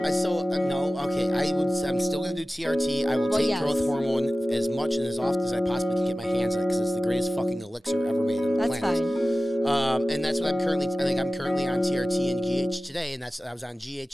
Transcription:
X:1
M:4/4
L:1/16
Q:"Swing 16ths" 1/4=92
K:Ebm
V:1 name="Vibraphone"
[G,EFd]3 [G,EFd]2 z [G,EFd]2 [G,EFd]6 z2 | [=B,^D^G^c]3 [B,DGc]2 z [B,DGc]2 [_B,FA_d]6- [B,FAd] z | [G,EFd]3 [G,EFd]2 z [G,EFd]2 [G,EFd]6 z2 | [=B,^D^G^c]3 [B,DGc]2 z [B,DGc]2 [_B,FA_d]6- [B,FAd] z |
[G,EFd]3 [G,EFd]2 z [G,EFd]2 [G,EFd]6 z2 |]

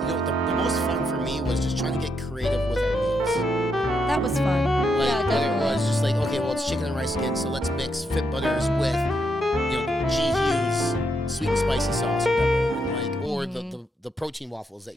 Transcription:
X:1
M:4/4
L:1/8
Q:"Swing" 1/4=126
K:Fmix
V:1 name="Alto saxophone"
z8 | [K:F] z2 d =B c _B A G | ^F A, ^C F ^G =G =F E | D6 z2 |
z3 _E =E F G _A | A F E G F2 z2 | B D F B3 z2 |]
V:2 name="Trombone section"
z8 | [K:F] z4 z [G,EFA]3 | [E,^CDA] z4 z [E,^B,D_B]2 | z4 z [G,CEA]3 |
[G,DEB]4 z4 | [F,CDA] z6 z | z [F,B,DG]3 z4 |]
V:3 name="Grand piano"
z6 z [G,A,C=EF] | [K:F] z6 [F,A,CEG] z | z [E,A,^CD^F] z2 [E,^G,^B,D=G] z3 | z6 [G,A,CEG]2 |
z3 [G,A,_DEG] z4 | z4 z [F,CDEA] z2 | z4 z [G,CDEB] z2 |]
V:4 name="Hollow-body jazz guitar"
[F,,E,A,C] z [F,,E,A,C] z [F,,E,A,C] z [F,,E,A,C] z | [K:F] [F,A,EG] z [F,A,EG] z [F,A,EG] z [F,A,EG] z | [=B,,E,A,D] z [B,,E,A,D] z [E,^B,D^G] z [E,B,DG] z | [A,,G,CE] z [A,,G,CE] z [A,,G,CE] z [A,,G,CE] z |
[E,B,DG] z [E,B,DG] z [A,,G,^CE] z [A,,G,CE] z | [D,A,CF] z [D,A,CF] z [D,A,CF] z [D,A,CF] z | [G,,F,B,D] z [G,,F,B,D] z [C,E,B,D] z [C,E,B,D] z |]
V:5 name="Trombone section" clef=bass
[C,F,A,^D]6- [C,F,A,D] z | [K:F] z8 | z8 | z8 |
z8 | z8 | z8 |]
V:6 name="Upright bass" clef=bass
F,,2 E,,2 D,,2 C,,2 | [K:F] F,,,2 G,,,2 A,,,2 B,,,2 | =B,,,2 ^C,,2 z2 ^G,,2 | A,,2 F,, z E,,2 F,,2 |
E,,2 D,,2 ^C,,2 E,,2 | D,,2 (3C,, A,,, F,,, A,,,2 F,,,2 | G,,,2 B,,,2 C,, z G,,2 |]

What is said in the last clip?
You know, the, the most fun for me was just trying to get creative with our meals. That was fun. Like yeah, whether definitely. it was just like, okay, well it's chicken and rice again, so let's mix Fit Butters with, you know, G Hughes sweet and spicy sauce or whatever, and like or the, the the protein waffles that